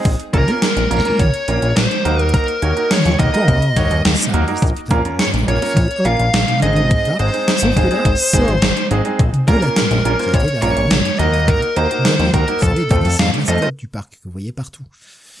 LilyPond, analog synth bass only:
\new Staff \with { instrumentName = "Analog synth bass" } { \clef bass \time 4/4 \key bes \minor \tempo 4 = 105 bes,,16 r16 bes,,16 r8 bes,,16 bes,,16 r16 bes,,16 r16 bes,,16 bes,,16 bes,,16 r16 ees,8~ | ees,16 r16 ees,16 r8 ees,16 ees,16 r16 ees,16 r16 ees,16 ees,16 ees,16 r16 ees,16 r16 | bes,,16 r16 bes,,16 r8 bes,,16 bes,,16 r16 bes,,16 r16 bes,,16 bes,,16 bes,,16 r16 aes,,8~ | aes,,16 r16 aes,,16 r8 aes,,16 aes,,16 r16 aes,,16 r16 aes,,16 aes,,16 aes,,16 r16 aes,,16 r16 |
bes,,16 r16 bes,,16 r8 bes,,16 bes,,16 r16 bes,,16 r16 bes,,16 bes,,16 bes,,16 r16 ees,8~ | ees,16 r16 ees,16 r8 ees,16 ees,16 r16 f,16 r16 f,16 f,16 f,16 r16 f,16 r16 | }